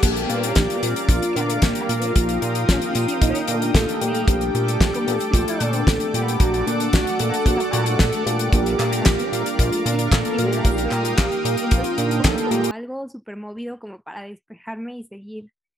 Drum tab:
CC |x---------------|----------------|----------------|----------------|
HH |xxxxxxxxxxxxxxxx|xxxxxxxxxxxxxxxx|xxxxxxxxxxxxxxxx|xxxxxxxxxxxxxxxx|
CP |----------------|----------------|----------------|----------------|
SD |----o-------o---|----o-------o---|----o-------o---|----o-------o---|
BD |o---o---o---o---|o---o---o---o---|o---o---o---o---|o---o---o---o---|

CC |----------------|----------------|
HH |xxxxxxxxxxxxxxxx|xxxxxxxxxxxxxxxx|
CP |--x-x-------x---|--x-x-------x---|
SD |----o-------o---|----o-------o---|
BD |o---o---o---o---|o---o---o---o---|